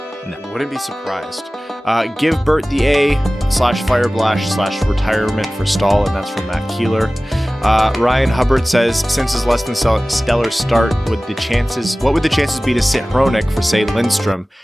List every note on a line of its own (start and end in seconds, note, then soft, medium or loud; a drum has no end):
0.00 0.11 B3 medium
0.00 1.69 G4 medium
0.00 1.69 D5 medium
0.00 1.69 E5 medium
0.12 0.22 B3 medium
0.12 cabasa medium
0.29 cabasa soft
0.44 0.58 E4 medium
0.44 cabasa soft
0.60 0.74 B3 medium
0.60 cabasa soft
0.76 0.90 G4 medium
0.76 cabasa medium
0.91 1.06 B3 medium
0.91 cabasa soft
1.06 1.21 B4 medium
1.06 cabasa soft
1.22 1.36 B3 medium
1.22 cabasa soft
1.38 1.53 E4 medium
1.38 cabasa medium
1.54 1.69 B3 medium
1.54 cabasa soft
1.70 1.78 B3 medium
2.01 2.15 E4 medium
2.16 2.30 B3 medium
2.31 2.51 G1 loud
2.31 7.32 G3 medium
2.31 2.41 C4 medium
2.31 kick loud
2.31 closed hi-hat soft
2.31 cabasa soft
2.47 cabasa soft
2.61 2.73 G1 medium
2.61 2.77 F4 medium
2.61 9.04 A4 medium
2.61 8.16 C5 medium
2.61 cabasa medium
2.67 8.18 D4 loud
2.78 2.88 G1 loud
2.78 2.93 C4 medium
2.78 closed hi-hat medium
2.78 cabasa soft
2.94 3.09 G4 medium
2.94 finger snap medium
2.94 closed hi-hat soft
2.94 cabasa soft
3.09 3.29 G1 medium
3.09 3.25 C4 medium
3.09 cabasa soft
3.25 3.40 C5 loud
3.25 low conga medium
3.25 cabasa medium
3.41 3.51 F1 medium
3.41 3.55 C4 medium
3.41 closed hi-hat medium
3.41 cabasa soft
3.56 3.72 F4 medium
3.56 kick loud
3.56 closed hi-hat soft
3.56 cabasa soft
3.72 3.87 C4 medium
3.72 low conga medium
3.72 cabasa soft
3.87 4.56 G2 medium
3.87 3.97 C4 medium
3.87 finger snap medium
3.87 cabasa medium
4.04 closed hi-hat medium
4.04 cabasa soft
4.19 4.34 F4 medium
4.19 closed hi-hat soft
4.19 cabasa soft
4.35 4.49 C4 medium
4.35 low conga medium
4.35 cabasa soft
4.45 low conga soft
4.50 4.65 G4 medium
4.50 cabasa medium
4.56 low conga soft
4.66 4.81 C4 medium
4.66 closed hi-hat medium
4.66 cabasa soft
4.81 5.01 G1 medium
4.81 4.96 C5 loud
4.81 kick loud
4.81 closed hi-hat soft
4.81 cabasa soft
4.97 5.11 C4 medium
4.97 cabasa soft
5.12 5.23 G1 medium
5.12 5.28 F4 medium
5.12 cabasa medium
5.28 5.38 G1 medium
5.28 5.43 C4 medium
5.28 closed hi-hat soft
5.28 cabasa soft
5.44 5.53 C4 medium
5.44 finger snap medium
5.44 closed hi-hat soft
5.44 cabasa soft
5.59 5.79 G1 medium
5.59 cabasa soft
5.75 5.89 F4 medium
5.75 low conga medium
5.75 cabasa medium
5.90 6.01 F1 medium
5.90 6.05 C4 medium
5.90 kick loud
5.90 closed hi-hat medium
5.90 cabasa soft
6.06 6.21 G4 medium
6.06 kick loud
6.06 closed hi-hat soft
6.06 cabasa soft
6.22 6.38 C4 loud
6.22 cabasa soft
6.37 6.52 C5 loud
6.37 finger snap medium
6.37 kick medium
6.37 cabasa medium
6.53 7.02 G2 medium
6.53 6.68 C4 medium
6.53 closed hi-hat medium
6.53 cabasa soft
6.69 6.84 F4 medium
6.69 closed hi-hat soft
6.69 cabasa soft
6.85 7.00 C4 medium
6.85 low conga medium
6.85 cabasa soft
7.00 7.20 F1 medium
7.00 7.09 C4 medium
7.00 cabasa medium
7.16 closed hi-hat medium
7.16 cabasa soft
7.32 7.51 C2 medium
7.32 7.46 E4 medium
7.32 kick loud
7.32 closed hi-hat soft
7.32 cabasa soft
7.48 7.62 B3 medium
7.48 14.16 G4 medium
7.48 cabasa soft
7.63 7.73 C2 medium
7.63 7.77 G4 medium
7.63 cabasa medium
7.78 7.88 C2 medium
7.78 7.93 B3 loud
7.78 closed hi-hat medium
7.78 cabasa soft
7.84 cabasa soft
7.89 cabasa soft
7.94 8.08 B4 medium
7.94 finger snap medium
7.94 closed hi-hat soft
7.94 cabasa soft
8.05 cabasa soft
8.10 8.29 C2 loud
8.10 8.24 B3 medium
8.10 13.31 D5 medium
8.10 cabasa soft
8.25 8.40 E4 medium
8.25 low conga medium
8.25 cabasa medium
8.41 8.51 G1 medium
8.41 8.56 B3 medium
8.41 closed hi-hat soft
8.41 cabasa soft
8.45 13.47 E5 medium
8.57 8.66 B3 medium
8.57 kick loud
8.57 closed hi-hat soft
8.57 cabasa soft
8.73 low conga medium
8.81 cabasa soft
8.88 9.57 G1 medium
8.88 9.02 E4 medium
8.88 cabasa soft
8.93 cabasa soft
8.96 cabasa soft
9.01 9.18 B3 medium
9.01 closed hi-hat medium
9.01 cabasa soft
9.04 cabasa medium
9.08 cabasa medium
9.12 cabasa medium
9.16 9.33 G4 medium
9.16 closed hi-hat soft
9.16 cabasa medium
9.35 9.50 B3 loud
9.35 cabasa soft
9.51 9.65 B4 medium
9.51 cabasa medium
9.66 9.80 B3 medium
9.66 closed hi-hat medium
9.66 cabasa soft
9.81 10.01 C2 loud
9.81 9.96 E4 medium
9.81 kick loud
9.81 closed hi-hat soft
9.81 cabasa soft
9.97 10.12 B3 medium
9.97 cabasa soft
10.13 10.23 C2 medium
10.13 10.22 B3 medium
10.13 cabasa medium
10.29 10.38 C2 medium
10.29 closed hi-hat medium
10.29 cabasa soft
10.44 10.58 E4 medium
10.44 finger snap medium
10.44 cabasa soft
10.60 10.79 C2 medium
10.60 10.74 B3 medium
10.60 closed hi-hat soft
10.60 cabasa soft
10.75 10.89 G4 medium
10.75 low conga medium
10.75 cabasa medium
10.91 11.01 G1 medium
10.91 11.06 B3 loud
10.91 kick loud
10.91 closed hi-hat soft
10.91 cabasa soft
11.07 11.21 B4 medium
11.07 kick loud
11.07 closed hi-hat soft
11.07 cabasa soft
11.22 11.37 B3 medium
11.22 cabasa soft
11.37 11.53 E4 medium
11.37 finger snap medium
11.37 kick medium
11.37 cabasa medium
11.53 11.63 G1 loud
11.53 11.69 B3 medium
11.53 closed hi-hat medium
11.53 cabasa soft
11.69 11.79 B3 medium
11.69 closed hi-hat soft
11.69 cabasa soft
11.84 low conga medium
11.84 cabasa soft
12.00 12.20 G1 medium
12.00 12.15 E4 medium
12.00 cabasa medium
12.16 12.31 B3 medium
12.16 closed hi-hat soft
12.16 cabasa soft
12.23 closed hi-hat soft
12.31 12.51 G1 medium
12.31 14.32 G3 medium
12.31 12.46 G4 medium
12.31 kick loud
12.31 closed hi-hat soft
12.31 cabasa soft
12.39 closed hi-hat soft
12.45 12.63 C4 loud
12.45 14.32 A4 loud
12.45 cabasa soft
12.51 14.32 D4 medium
12.63 12.73 G1 medium
12.63 12.78 C5 loud
12.63 cabasa medium
12.78 12.88 G1 medium
12.78 12.93 C4 medium
12.78 closed hi-hat medium
12.78 cabasa soft
12.84 cabasa soft
12.89 cabasa soft
12.94 13.10 F4 medium
12.94 finger snap medium
12.94 closed hi-hat soft
12.94 cabasa soft
13.05 cabasa soft
13.10 13.29 G1 medium
13.10 13.25 C4 medium
13.10 cabasa soft
13.26 13.35 C4 medium
13.26 low conga medium
13.26 cabasa medium
13.41 13.51 F1 medium
13.41 closed hi-hat soft
13.41 cabasa soft
13.57 13.71 F4 medium
13.57 kick loud
13.57 closed hi-hat soft
13.57 cabasa soft
13.72 13.87 C4 medium
13.72 low conga medium
13.72 cabasa soft
13.88 14.32 G2 loud
13.88 14.02 G4 medium
13.88 finger snap medium
13.88 cabasa medium
14.04 14.19 C4 loud
14.04 closed hi-hat soft
14.04 cabasa soft
14.12 cabasa soft
14.19 14.32 C5 loud
14.19 closed hi-hat soft
14.19 cabasa soft
14.27 cabasa soft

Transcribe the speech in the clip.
No. Wouldn't be surprised. Uh, give Bert the A slash fire blash slash retirement for Staal, and that's from Matt Keeler. Uh, Ryan Hubbard says, since his less than stellar start, would the chances, what would the chances be to sit Hronek for say Lindstrom